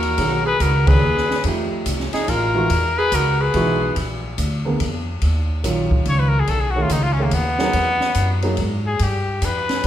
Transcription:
Already playing: D#2 F#4 A#4
0.03 ride
0.18 B1 D#3 A#3 C#4 G#4, kick, ride
0.46 G#4 B4
0.60 C#2 F#4 A#4, kick, hi-hat pedal, ride
0.86 D#3 A#3 C#4 G#4 B4, kick, ride
1.02 D#2
1.17 snare
1.30 snare
1.44 F2 F3 A3 D#4 G4, kick, ride
1.86 C2, kick, hi-hat pedal, ride
2.00 snare
2.13 D#4 G#4, muted upright bass stroke, snare, ride
2.28 A1 F4 A#4, kick, ride
2.54 E3 G#3 D#4 F#4
2.70 E2, kick, ride
2.98 G#4 B4
3.12 C#2 F#4 A#4, kick, hi-hat pedal, ride
3.41 G#4 B4
3.54 B1 E3 G#3 D#4 F#4, kick, ride
3.96 A#1, kick, ride
4.38 D2, kick, hi-hat pedal, ride
4.65 D3 A#3 B3 G#4
4.80 F2, kick, ride
5.22 D#2, kick, ride
5.63 A#1 D#3 F#3 C#4 F4, kick, hi-hat pedal, ride
5.91 kick
6.05 C#2 C#5, kick, ride
6.20 B4
6.29 A#4
6.40 G#4
6.47 B1 A4, kick, ride
6.60 G#4
6.71 F#4
6.76 D#3 A3 C#4 G#4
6.82 F4
6.89 C#2 D#4, kick, hi-hat pedal, ride
7.03 F4
7.13 C#4
7.18 D#3 A3 C#4 G#4
7.23 A#3
7.31 D#2 B3, kick, ride
7.58 F#3 A#3 D#4 G#4, snare
7.73 E2, kick, ride
8.01 snare
8.15 F#2, kick, hi-hat pedal, ride
8.42 F#3 A#3 D#4 G#4, ride
8.57 G#2, kick, ride
8.87 G#4
8.99 G2 G4, kick, ride
9.42 F2 B4, kick, hi-hat pedal, ride
9.69 snare, ride

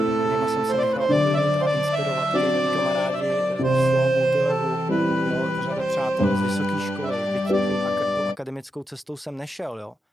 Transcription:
Already playing: C3 A3 C4 E4 A4
0.70 C5
0.78 C5 D5
0.93 B4
0.99 C5
1.09 D3 F#3 D4 C5 D5
1.34 D5 E5
1.61 C5
1.66 D5
1.93 E5
2.33 C4 D4 F#4 D5
3.14 E5
3.21 D5
3.55 D5
3.59 C3 E3 C4 G4
3.64 C5
4.49 A4
4.89 G3 C4 E4 B4
5.71 D5
5.79 C5
6.20 G2 G3 D4 B4
7.03 E5
7.11 D5
7.45 B3 D4 E5
7.50 G4 D5

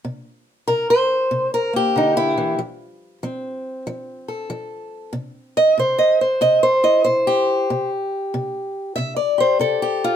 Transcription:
0.05 C3
0.68 C3 A#4
0.90 C5
1.31 C3
1.54 A#4
1.73 A#3 G4
1.96 D3 D#4
2.17 E4
2.38 E3
2.59 F3
3.23 F3 C4
3.87 F3
4.28 A4
4.50 F3
5.13 C3
5.57 D#5
5.78 C3 C5
5.99 D#5
6.21 C5
6.41 C3 D#5
6.63 C5
6.83 E4 D#5
7.04 C3 C5
7.27 G4
7.70 C3
8.34 C3
8.96 C3 E5
9.16 D5
9.38 G4 C5
9.59 C3 A4
9.82 G4
10.04 F4

